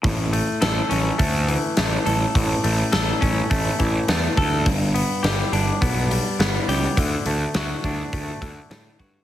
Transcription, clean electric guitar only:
X:1
M:4/4
L:1/8
Q:1/4=104
K:Amix
V:1 name="Clean electric guitar"
A,, A, A C A, E, A, A | A,, A, A C A, E, A, A | G,, B, G D B, G, B, G | D, A, F D A, D, A, F |]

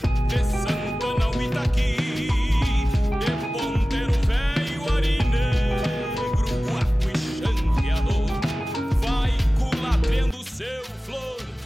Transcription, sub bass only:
X:1
M:4/4
L:1/16
Q:"Swing 16ths" 1/4=93
K:G#m
V:1 name="Sub bass" clef=bass
G,,,2 z4 z F,,, z2 G,,,2 z3 =A,,, | A,,,2 z4 z F,,, z E,,, E,,,2 z2 =G,,,2 | G,,,2 z4 z F,,, z2 G,,,2 z3 =A,,, | A,,,2 z4 z F,,, E,,,2 G,,,2 z A,,, =G,,,2 |]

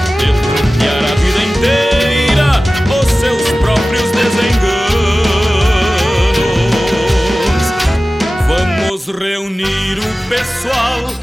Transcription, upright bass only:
X:1
M:4/4
L:1/16
Q:"Swing 16ths" 1/4=81
K:Ebm
V:1 name="Upright bass" clef=bass
E,,2 z B,,, z4 E,, z E,,2 D,, z E,, B,,, | E,,3 B,,, z6 E,,6- | E,,2 z B,,, z4 E,, z E,,4 E,,2 |]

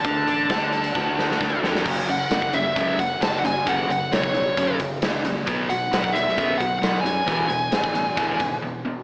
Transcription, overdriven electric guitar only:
X:1
M:4/4
L:1/8
Q:1/4=133
K:D
V:1 name="Overdriven electric guitar" clef=bass
D, D D A F D, D A | [K:F#m] [F,,C,F,] [F,,C,] [F,,C,] [F,,C,] [F,,C,F,] [F,,C,] [F,,C,] [F,,C,] | [F,,C,F,] [F,,C,] [F,,C,] [F,,C,] [F,,C,F,] [F,,C,] [F,,C,] [F,,C,] | [B,,F,B,] [B,,F,] [B,,F,] [B,,F,] [B,,F,B,] [B,,F,] [B,,F,] [B,,F,] |
[E,,B,,E,] [E,,B,,] [E,,B,,] [E,,B,,] [E,,B,,E,] [E,,B,,] [E,,B,,] [E,,B,,] |]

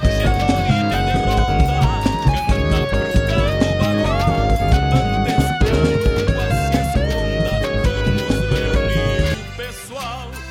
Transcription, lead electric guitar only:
X:1
M:7/8
L:1/8
Q:1/4=135
K:G#dor
V:1 name="Lead electric guitar"
d f2 e f2 f- | f a2 g c2 c- | c d3 e3 | f4 A3 |
c e2 d3 c | B4 c3 |]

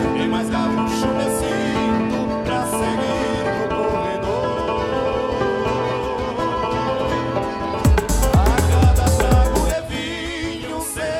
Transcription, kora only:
X:1
M:4/4
L:1/16
Q:"Swing 16ths" 1/4=123
K:Am
V:1 name="Kora"
A, z3 E E A, A C A, A z G z A, A | A, z3 E E A, A C A, A z G z A, A | A, z3 E E A, A C A, A z G z A, A | A, z3 E E A, A C A, E z G, z E A, |
A, z D C A z G, A, z2 D G, A E E, z |]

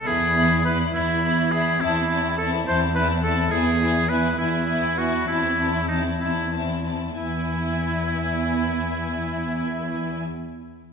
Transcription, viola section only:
X:1
M:6/8
L:1/8
Q:3/8=67
K:E
V:1 name="Viola section"
B, B, B, B, B, B, | =C C C C C C | B, B, B, B, B, B, | =C C C C C C |
B,6- | B,6 |]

